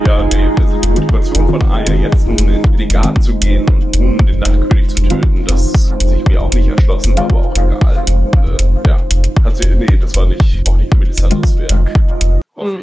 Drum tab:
HH |--x---xx--x---x-|--x---xx--x---x-|--x---xx--x---x-|--x---xx--x---x-|
BD |o---o---o---o---|o---o---o---o---|o---o---o---o---|o---o---o---o---|

HH |--x---xx--x---x-|--x---xx--x---x-|
BD |o---o---o---o---|o---o---o---o---|